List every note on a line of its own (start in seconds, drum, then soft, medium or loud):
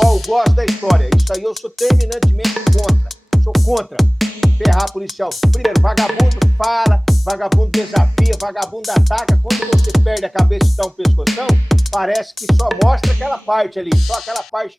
0.02 kick medium
0.02 open hi-hat loud
0.24 closed hi-hat medium
0.46 kick loud
0.46 closed hi-hat medium
0.68 snare loud
0.68 closed hi-hat medium
0.90 kick loud
0.90 closed hi-hat medium
1.12 kick loud
1.12 closed hi-hat soft
1.20 closed hi-hat medium
1.27 closed hi-hat medium
1.34 closed hi-hat medium
1.56 closed hi-hat medium
1.78 open hi-hat medium
1.90 kick medium
2.01 closed hi-hat soft
2.12 closed hi-hat medium
2.23 kick loud
2.23 closed hi-hat medium
2.45 snare loud
2.45 closed hi-hat medium
2.56 cross-stick medium
2.67 kick loud
2.67 closed hi-hat medium
2.73 closed hi-hat medium
2.78 closed hi-hat medium
2.84 closed hi-hat soft
2.89 kick loud
2.89 closed hi-hat medium
3.11 closed hi-hat medium
3.33 kick loud
3.33 closed hi-hat medium
3.55 kick medium
3.55 open hi-hat loud
3.77 closed hi-hat medium
3.99 kick loud
3.99 closed hi-hat medium
4.21 snare loud
4.21 closed hi-hat medium
4.43 kick loud
4.43 closed hi-hat medium
4.65 kick loud
4.65 closed hi-hat soft
4.73 closed hi-hat medium
4.80 closed hi-hat medium
4.87 closed hi-hat medium
5.09 closed hi-hat medium
5.31 open hi-hat medium
5.43 kick medium
5.54 closed hi-hat medium
5.65 cross-stick medium
5.76 kick loud
5.76 closed hi-hat medium
5.98 snare loud
5.98 closed hi-hat medium
6.09 cross-stick medium
6.20 kick loud
6.20 closed hi-hat medium
6.31 closed hi-hat soft
6.42 kick loud
6.42 closed hi-hat medium
6.64 closed hi-hat medium
6.86 kick loud
6.86 closed hi-hat medium
7.08 kick medium
7.08 open hi-hat loud
7.30 closed hi-hat medium
7.52 kick loud
7.52 closed hi-hat medium
7.74 snare loud
7.74 closed hi-hat medium
7.96 kick loud
7.96 closed hi-hat medium
8.18 kick loud
8.18 closed hi-hat soft
8.26 closed hi-hat medium
8.33 closed hi-hat medium
8.40 closed hi-hat medium
8.62 closed hi-hat medium
8.84 open hi-hat loud
8.96 kick medium
9.06 closed hi-hat soft
9.18 closed hi-hat medium
9.29 kick loud
9.29 closed hi-hat medium
9.50 snare loud
9.50 closed hi-hat medium
9.62 cross-stick medium
9.73 kick loud
9.73 closed hi-hat medium
9.78 closed hi-hat medium
9.84 closed hi-hat medium
9.90 closed hi-hat soft
9.95 kick loud
9.95 closed hi-hat medium
10.17 closed hi-hat medium
10.39 kick loud
10.39 closed hi-hat medium
10.61 kick medium
10.61 open hi-hat loud
10.83 closed hi-hat medium
11.05 kick loud
11.05 closed hi-hat medium
11.27 snare loud
11.27 closed hi-hat medium
11.49 kick loud
11.49 closed hi-hat medium
11.71 kick loud
11.71 closed hi-hat soft
11.79 closed hi-hat medium
11.86 closed hi-hat medium
11.93 closed hi-hat medium
12.15 closed hi-hat medium
12.37 open hi-hat loud
12.49 kick medium
12.59 closed hi-hat medium
12.71 cross-stick medium
12.81 kick loud
12.81 closed hi-hat medium
13.04 kick loud
13.04 snare medium
13.92 kick loud
13.92 closed hi-hat medium
13.92 crash loud
14.14 closed hi-hat loud
14.36 closed hi-hat medium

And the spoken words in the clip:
algoz da história. Isso aí eu sou terminantemente contra. Sou contra ferrar policial. Primeiro, vagabundo fala, vagabundo desafia, vagabundo ataca. Quando você perde a cabeça e dá um pescoção, parece que só mostra aquela parte ali, só aquela parte